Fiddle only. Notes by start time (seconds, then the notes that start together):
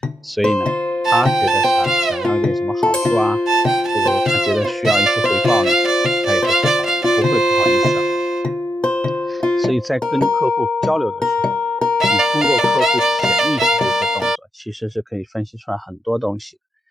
1.06 A5
1.25 G5
1.48 A5
1.64 G5
1.86 F5
3.47 A5
3.66 G5
3.87 A5
4.08 G5
4.27 F5
4.86 F5
5.06 D5
5.26 F5
5.46 D5
5.65 F5
5.87 D5
6.06 F5
6.26 D5
6.46 F5
6.64 D5
6.85 F5
7.04 D5
7.23 C5
12.01 F5
12.20 D5
12.41 F5
12.59 D5
12.80 F5
13.00 D5
13.21 F5
13.39 D5
13.59 F5
13.80 D5
14.02 F5
14.21 D5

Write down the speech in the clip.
所以呢，他觉得想想要一点什么好处啊。或者说他觉得需要一些回报呢，他也会不好不会不好意思了。所以在跟客户交流的时候，你通过客户潜意识的一些动作，其实是可以分析出来很多东西。